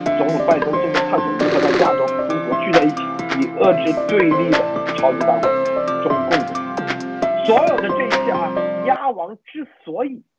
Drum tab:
HH |x-----------o-----------x-----------------------x-----------------------x-----------x-----------|x-----------x-----------x-----------------------x---x---x---x-----------x-----------x-----------|x-----------o-----------x-----------------------x-----------------------x-----------x-----------|x-----------x-----------x-----------------------x---x---x---x-----------x-----------x-----------|
CP |------------------------------------------------x-----------------------------------------------|------------------------------------------------x-----------------------------x-----------------|------------------------------------------------x-----------------x-----------------------------|------------------------------------------------x-----------------------------x-----------------|
SD |------------------------------r-----------------------------------------o--o--o--o--o--o--o--o--|------------------------------------------------------------------------------------------------|------------------------------r-----------------------------------------------------r-----------|------------------------------------------------------------------------------------------------|

HH |x-----------o-----------x-----------------------x-----------------------------------------------|
CP |------------------------------------------------x-----------------------------------------------|
SD |------------------------------r-----------------------------------------------------------------|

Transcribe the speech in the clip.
总统拜登正在探索如何让亚洲诸国聚在一起，以遏制对立的超级大国中共国。所有的这一切啊，鸭王之所以